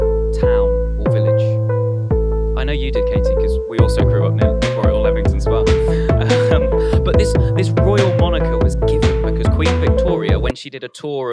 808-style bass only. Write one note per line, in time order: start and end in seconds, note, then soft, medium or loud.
0.00 0.40 A1 loud
0.43 1.03 A1 loud
1.06 2.07 A2 loud
2.11 3.12 A1 loud
3.16 3.48 A1 loud
3.47 3.57 C2 loud
3.78 3.99 A1 loud
3.99 4.40 A2 loud
4.41 4.62 A1 loud
4.83 5.24 A1 loud
5.25 5.66 A1 loud
5.67 6.08 A1 loud
6.09 6.50 A2 loud
6.51 6.92 A1 loud
6.93 7.13 A1 loud
7.14 7.34 A1 loud
7.35 7.75 A2 loud
7.77 8.17 A2 loud
8.19 8.59 A1 loud
8.61 9.01 A1 loud
9.03 9.43 A1 loud
9.45 9.85 E2 loud
9.87 10.07 A1 loud
10.29 10.49 A1 loud